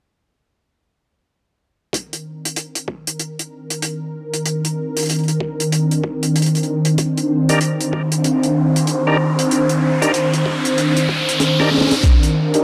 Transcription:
1.93 11.99 D#3 medium
1.93 11.99 C4 medium
1.93 11.99 D4 medium
1.93 6.94 A#4 medium
1.93 kick loud
1.93 closed hi-hat medium
2.13 closed hi-hat soft
2.45 closed hi-hat medium
2.56 closed hi-hat medium
2.75 closed hi-hat medium
2.88 kick loud
3.07 closed hi-hat medium
3.19 closed hi-hat medium
3.39 closed hi-hat medium
3.70 closed hi-hat medium
3.82 closed hi-hat medium
4.34 closed hi-hat medium
4.46 closed hi-hat medium
4.65 closed hi-hat medium
4.97 closed hi-hat medium
5.00 closed hi-hat medium
5.03 closed hi-hat soft
5.06 closed hi-hat soft
5.09 closed hi-hat soft
5.09 closed hi-hat medium
5.14 closed hi-hat soft
5.19 closed hi-hat soft
5.24 closed hi-hat soft
5.28 closed hi-hat medium
5.40 kick loud
5.60 closed hi-hat medium
5.72 closed hi-hat medium
5.91 closed hi-hat medium
6.04 kick loud
6.23 closed hi-hat medium
6.36 closed hi-hat medium
6.42 closed hi-hat medium
6.46 closed hi-hat soft
6.55 closed hi-hat soft
6.57 closed hi-hat soft
6.63 closed hi-hat soft
6.85 closed hi-hat medium
6.98 12.00 C5 medium
6.98 kick loud
6.98 closed hi-hat medium
6.98 riser medium
7.18 closed hi-hat soft
7.49 7.60 D4 medium
7.49 7.60 D#4 medium
7.49 7.60 G4 medium
7.49 7.60 A#4 loud
7.49 closed hi-hat medium
7.61 closed hi-hat medium
7.81 closed hi-hat medium
7.93 kick loud
8.12 closed hi-hat medium
8.24 closed hi-hat medium
8.43 closed hi-hat soft
8.76 closed hi-hat medium
8.87 closed hi-hat medium
9.07 9.17 D4 medium
9.07 9.17 D#4 medium
9.07 9.17 G4 medium
9.07 9.17 A#4 loud
9.39 closed hi-hat medium
9.51 closed hi-hat medium
9.69 closed hi-hat soft
10.02 10.12 D4 medium
10.02 10.12 D#4 medium
10.02 10.12 G4 medium
10.02 10.12 A#4 loud
10.02 closed hi-hat medium
10.14 closed hi-hat medium
10.34 closed hi-hat medium
10.46 kick loud
10.65 closed hi-hat medium
10.78 closed hi-hat medium
10.97 closed hi-hat medium
11.09 kick loud
11.29 closed hi-hat medium
11.40 snare medium
11.40 closed hi-hat medium
11.60 11.70 D4 medium
11.60 11.70 D#4 medium
11.60 11.70 G4 medium
11.60 11.70 A#4 medium
11.60 snare medium
11.71 snare soft
11.74 snare soft
11.78 snare medium
11.81 snare medium
11.87 snare medium
11.91 snare medium
11.91 closed hi-hat medium
12.03 12.64 D#3 medium
12.03 12.64 C4 medium
12.03 12.64 D4 medium
12.03 12.64 A#4 medium
12.03 kick loud
12.03 snare medium
12.03 closed hi-hat medium
12.03 riser medium
12.23 closed hi-hat medium
12.54 12.64 D4 medium
12.54 12.64 D#4 medium
12.54 12.64 G4 medium
12.54 12.64 A#4 loud
12.54 closed hi-hat medium

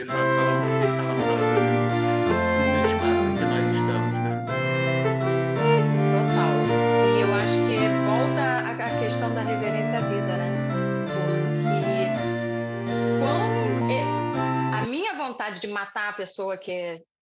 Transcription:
0.08 1.16 C3 medium
0.08 1.22 C3 medium
0.08 0.80 C4 soft
0.08 0.81 E4 soft
0.08 0.80 E4 medium
0.08 0.62 C5 medium
0.47 1.16 E5 medium
0.65 0.85 A4 medium
0.82 1.18 C4 soft
0.82 1.19 E4 soft
0.82 1.21 E4 medium
0.82 1.21 G4 medium
1.17 2.29 A#2 medium
1.17 1.88 A#3 medium
1.17 1.89 D4 soft
1.17 1.92 D4 medium
1.17 1.90 F4 soft
1.17 1.38 A#4 loud
1.17 2.31 F5 medium
1.21 2.26 A#2 soft
1.39 1.58 A4 medium
1.56 1.92 G4 medium
1.89 2.26 A#3 medium
1.89 2.27 D4 medium
1.89 2.26 F4 medium
1.89 2.32 F4 medium
1.93 2.31 D4 medium
2.26 3.35 F2 medium
2.26 3.37 F2 medium
2.26 2.97 A3 soft
2.26 2.98 F4 medium
2.26 2.65 A5 medium
2.30 3.02 A3 medium
2.30 2.86 C5 loud
2.65 3.37 G5 medium
2.84 3.02 A4 loud
2.98 3.36 A3 medium
2.98 3.20 A3 medium
2.98 3.36 F4 medium
2.98 3.38 F4 medium
3.20 3.41 G3 medium
3.35 4.27 A#2 medium
3.35 4.29 A#2 medium
3.35 4.44 A#3 soft
3.35 4.45 D4 soft
3.35 4.11 D4 medium
3.35 4.45 F4 medium
3.35 3.71 F5 medium
3.40 4.31 F3 medium
3.76 3.93 A#5 medium
3.93 4.12 A5 medium
4.13 4.32 G5 medium
4.30 4.49 F5 medium
4.47 5.55 C3 medium
4.47 5.61 C3 medium
4.47 5.19 E3 medium
4.47 5.19 E4 soft
4.47 5.01 C5 medium
4.86 5.55 E5 medium
5.05 5.12 A4 medium
5.20 5.61 E3 medium
5.20 5.57 E4 soft
5.20 5.58 G4 medium
5.56 6.64 D3 medium
5.56 6.27 A3 medium
5.56 6.28 D4 soft
5.56 6.29 F4 medium
5.56 5.79 A#4 loud
5.56 5.94 D5 medium
5.60 6.68 D3 medium
5.60 6.32 A3 medium
5.78 5.96 A4 medium
5.96 6.30 G4 medium
5.96 6.67 F5 medium
6.28 6.65 A3 medium
6.28 6.64 D4 medium
6.28 6.65 F4 medium
6.28 6.70 F4 medium
6.32 6.70 A3 medium
6.64 7.74 A#2 medium
6.64 7.37 A#3 medium
6.64 7.37 D4 medium
6.64 7.38 F4 medium
6.68 7.81 A#2 medium
6.68 7.41 D4 medium
6.68 7.24 A#4 loud
6.68 7.06 F5 medium
7.04 7.78 D5 medium
7.23 7.42 G4 medium
7.38 7.75 A#3 medium
7.38 7.76 D4 medium
7.38 7.77 F4 medium
7.38 7.78 F4 medium
7.42 7.80 D4 medium
7.76 8.67 C3 medium
7.76 8.71 C3 medium
7.76 8.85 C4 soft
7.76 8.71 C4 medium
7.76 8.85 E4 medium
7.76 8.69 E4 medium
7.76 8.64 E5 medium
8.86 9.65 A#2 medium
8.86 9.94 A#3 soft
8.86 9.95 D4 soft
8.86 9.07 D4 medium
8.86 9.95 F4 soft
8.86 9.41 D5 medium
8.90 9.59 A#2 soft
8.90 9.28 F4 medium
9.08 9.64 C4 soft
9.26 9.46 E4 medium
9.45 9.62 D4 medium
9.45 9.63 F5 medium
9.62 10.01 D3 medium
9.62 9.96 D3 soft
9.62 10.01 A#3 medium
9.62 10.01 D4 medium
9.62 9.99 E5 medium
9.97 11.08 C3 medium
9.97 11.05 C3 soft
9.97 10.74 A3 medium
9.97 10.69 E4 soft
9.97 10.37 E4 medium
9.97 10.71 D5 medium
10.36 10.57 G4 medium
10.55 10.75 D4 medium
10.70 11.09 G3 medium
10.70 11.06 E4 soft
10.70 11.10 E4 medium
10.70 11.08 C5 medium
11.07 11.78 D3 soft
11.07 11.84 D3 medium
11.07 11.47 F3 medium
11.07 12.14 D4 soft
11.07 12.14 F4 soft
11.07 11.28 F4 medium
11.07 11.62 D5 medium
11.27 11.46 G4 medium
11.44 11.63 A3 medium
11.44 11.80 F4 medium
11.64 11.71 A3 medium
11.64 11.81 F5 medium
11.81 12.14 C3 medium
11.81 12.21 C3 medium
11.81 12.19 A3 medium
11.81 11.88 E4 medium
11.81 12.17 E5 medium
11.99 12.19 D4 medium
12.14 14.32 A#2 soft
12.14 12.85 A#3 soft
12.14 12.54 A#3 medium
12.14 12.87 D4 soft
12.14 12.88 F4 soft
12.14 12.53 F4 medium
12.19 14.36 A#2 medium
12.19 12.89 D5 medium
12.54 13.29 A#3 medium
12.54 12.61 F4 medium
12.73 13.61 G4 medium
12.87 13.22 A#3 soft
12.87 13.23 D4 soft
12.87 13.24 F4 soft
12.87 13.28 A#4 medium
13.23 14.31 A#3 soft
13.23 14.31 D4 soft
13.23 14.32 F4 soft
13.27 13.62 D4 medium
13.27 13.82 D5 medium
13.63 13.82 C4 medium
13.63 13.99 F4 medium
13.80 13.98 A#3 medium
13.80 14.36 A#5 medium
13.98 14.37 D4 medium
13.98 14.20 G4 medium
14.18 14.38 F4 medium
14.33 14.85 C3 soft
14.33 14.85 C3 medium
14.33 14.85 C4 soft
14.33 14.72 C4 medium
14.33 14.85 E4 soft
14.33 14.54 E4 medium
14.33 14.82 A5 medium
14.55 14.72 E4 medium
14.72 14.85 C4 medium
14.72 14.85 E4 medium

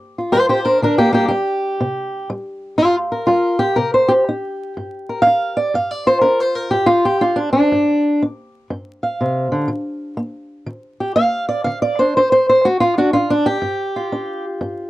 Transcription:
0.00 0.29 G2 medium
0.18 0.65 F4 soft
0.32 0.79 G3 medium
0.32 0.37 G4 medium
0.32 0.48 C5 medium
0.49 0.59 G4 medium
0.49 0.66 C5 medium
0.65 0.81 D4 medium
0.65 0.82 A#4 medium
0.82 1.28 D3 medium
0.82 0.99 D4 medium
0.82 0.98 A#4 medium
0.98 1.11 A#3 medium
0.98 1.13 G4 loud
1.13 1.30 G3 soft
1.13 1.30 A#3 medium
1.13 1.27 G4 medium
1.28 1.76 G3 medium
1.28 2.28 G4 medium
1.80 2.26 C3 medium
2.30 2.75 G3 medium
2.78 3.25 G2 medium
2.78 2.95 F4 medium
3.12 3.59 A#4 medium
3.27 3.74 G3 medium
3.27 3.60 F4 medium
3.59 3.76 G4 loud
3.76 4.23 C3 medium
3.76 3.93 A#4 medium
3.94 4.10 C5 medium
4.08 4.10 G4 loud
4.08 5.78 G4 soft
4.29 4.73 D#4 medium
4.77 5.22 G2 medium
5.09 5.56 A#4 medium
5.22 5.56 F5 loud
5.26 5.71 D#4 medium
5.57 5.74 D5 loud
5.74 6.20 G2 medium
5.74 5.91 F5 medium
5.91 6.07 D5 medium
6.07 6.85 F4 soft
6.07 6.21 C5 loud
6.21 6.69 D4 medium
6.21 6.40 A#4 medium
6.40 6.55 C5 medium
6.55 6.72 A#4 medium
6.71 7.19 G2 medium
6.71 6.88 G4 medium
6.86 7.04 F4 loud
7.05 7.22 G4 medium
7.21 7.35 D4 medium
7.21 7.38 F4 medium
7.36 7.51 D4 medium
7.53 8.21 D4 medium
7.72 8.17 G2 medium
8.22 8.67 D4 medium
8.70 9.16 G2 medium
9.03 9.67 F5 soft
9.21 9.51 C3 medium
9.52 9.68 D3 medium
9.68 10.14 D#3 medium
10.17 10.63 A#3 medium
10.66 11.12 D#3 medium
11.00 11.15 G4 medium
11.16 11.62 A#3 medium
11.16 11.48 F5 loud
11.49 11.64 D5 medium
11.64 12.11 D3 medium
11.64 11.81 F5 medium
11.82 11.98 D5 medium
11.99 12.17 D4 soft
11.99 12.15 C5 medium
12.17 12.62 D4 medium
12.17 12.31 C5 medium
12.32 12.48 C5 loud
12.49 12.65 C5 medium
12.65 13.10 A3 medium
12.65 12.80 F#4 loud
12.80 12.96 F4 loud
12.98 13.14 D4 medium
12.98 13.13 F#4 medium
13.13 13.29 D4 medium
13.13 13.29 F4 loud
13.30 13.46 D4 loud
13.46 14.44 G4 loud
13.62 14.08 G2 medium
13.96 14.90 F4 soft
14.12 14.57 D4 medium
14.61 14.90 G2 medium

